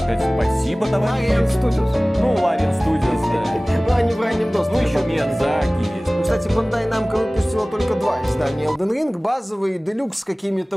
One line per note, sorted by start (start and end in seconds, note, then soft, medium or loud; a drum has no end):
0.00 0.16 F1 medium
0.00 0.39 F3 medium
0.00 2.98 A3 medium
0.00 1.25 E4 medium
0.00 1.26 E5 medium
0.00 0.21 F5 medium
0.20 0.40 C2 medium
0.20 0.81 C4 medium
0.20 0.82 E4 medium
0.20 0.82 A4 medium
0.20 0.42 G5 medium
0.20 closed hi-hat soft
0.41 0.61 C2 medium
0.41 1.26 C3 medium
0.41 0.57 A5 medium
0.41 kick medium
0.41 closed hi-hat medium
0.63 closed hi-hat soft
0.84 1.26 C2 medium
0.84 1.24 C4 medium
0.84 1.25 E4 medium
0.84 1.25 A4 medium
0.84 cross-stick medium
0.84 closed hi-hat medium
1.06 closed hi-hat soft
1.27 1.89 B1 medium
1.27 2.13 B2 medium
1.27 1.90 A3 medium
1.27 1.90 C#4 medium
1.27 3.00 D#4 medium
1.27 1.90 D#4 medium
1.27 3.00 C#5 medium
1.27 1.50 C#5 medium
1.27 kick medium
1.27 closed hi-hat medium
1.49 cross-stick medium
1.49 closed hi-hat soft
1.54 1.73 F#4 medium
1.71 closed hi-hat soft
1.78 1.96 A4 medium
1.93 2.14 F#2 medium
1.93 2.56 A3 medium
1.93 2.56 C#4 medium
1.93 2.56 D#4 medium
1.93 2.15 C#5 medium
1.93 closed hi-hat soft
2.14 2.35 F#2 loud
2.14 3.00 F#3 medium
2.14 2.37 D#5 medium
2.14 kick medium
2.14 closed hi-hat medium
2.36 2.58 F5 medium
2.36 cross-stick medium
2.36 closed hi-hat soft
2.58 2.99 F#2 medium
2.58 2.99 A3 medium
2.58 2.99 C#4 medium
2.58 3.00 D#4 medium
2.58 2.80 F#5 medium
2.58 closed hi-hat soft
2.80 3.02 G#5 medium
2.80 kick medium
2.80 closed hi-hat soft
3.01 3.63 A#1 loud
3.01 3.87 A#2 medium
3.01 3.64 A3 medium
3.01 3.64 D4 medium
3.01 3.64 F4 medium
3.01 4.74 A4 medium
3.01 6.46 D5 medium
3.01 3.24 A5 medium
3.01 kick medium
3.01 cross-stick medium
3.01 closed hi-hat soft
3.23 3.44 A#5 loud
3.23 closed hi-hat soft
3.45 3.68 G5 medium
3.45 cross-stick medium
3.45 closed hi-hat soft
3.66 3.87 F2 medium
3.66 4.29 A3 medium
3.66 4.29 D4 medium
3.66 4.29 F4 medium
3.66 3.89 E5 medium
3.66 closed hi-hat soft
3.88 4.09 F2 medium
3.88 4.74 F3 medium
3.88 4.03 F5 medium
3.88 kick medium
3.88 closed hi-hat medium
4.10 closed hi-hat soft
4.31 4.73 F2 medium
4.31 4.60 A3 medium
4.31 4.61 D4 medium
4.31 4.61 F4 medium
4.31 cross-stick medium
4.31 closed hi-hat soft
4.53 5.16 D5 medium
4.53 closed hi-hat soft
4.74 5.37 A#1 medium
4.74 5.60 A#3 soft
4.74 6.47 C4 medium
4.74 5.37 D4 medium
4.74 6.47 G#4 medium
4.74 5.38 G#4 medium
4.74 5.38 C5 medium
4.74 kick medium
4.74 closed hi-hat medium
4.97 cross-stick medium
4.97 closed hi-hat soft
5.18 5.60 E5 medium
5.18 closed hi-hat medium
5.39 5.61 F2 medium
5.39 6.02 D4 medium
5.39 6.02 G#4 medium
5.39 6.02 C5 medium
5.39 closed hi-hat soft
5.62 5.82 F2 loud
5.62 6.47 F3 medium
5.62 kick medium
5.62 closed hi-hat medium
5.83 cross-stick medium
5.83 closed hi-hat soft
6.05 6.46 F2 medium
6.05 6.35 D4 medium
6.05 6.34 G#4 medium
6.05 6.35 C5 medium
6.05 closed hi-hat soft
6.26 6.90 D5 medium
6.26 kick medium
6.26 closed hi-hat soft
6.49 7.11 A1 medium
6.49 7.34 A3 medium
6.49 8.76 C4 medium
6.49 6.93 C4 medium
6.49 8.76 G4 medium
6.49 6.93 G4 medium
6.49 6.93 B4 medium
6.49 kick medium
6.49 cross-stick medium
6.49 closed hi-hat medium
6.71 closed hi-hat soft
6.93 7.34 E5 medium
6.93 cross-stick medium
6.93 closed hi-hat soft
7.14 7.35 E2 medium
7.14 7.77 C4 medium
7.14 7.77 G4 medium
7.14 7.77 B4 medium
7.14 closed hi-hat soft
7.36 7.57 E2 medium
7.36 8.21 E3 medium
7.36 kick medium
7.36 closed hi-hat medium
7.58 closed hi-hat soft
7.79 8.20 E2 medium
7.79 8.20 C4 medium
7.79 8.20 G4 medium
7.79 8.20 B4 medium
7.79 cross-stick medium
7.79 closed hi-hat soft
8.02 8.64 A5 medium
8.02 closed hi-hat soft
8.24 8.76 A1 medium
8.24 8.76 A3 medium
8.24 8.67 C4 medium
8.24 8.67 G4 medium
8.24 8.67 B4 medium
8.24 kick medium
8.24 closed hi-hat medium
8.46 cross-stick medium
8.46 closed hi-hat soft
8.67 8.76 B5 medium
8.67 closed hi-hat medium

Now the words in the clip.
Сказать спасибо, товарищи. Larian Studios. Ну, Larian Studios, да. Ну, они в раннем доступе. Ну, еще. Миядзаки есть. Ну, кстати, Bandai Namco выпустила только два издания Elden Ring, базовый и Deluxe с какими-то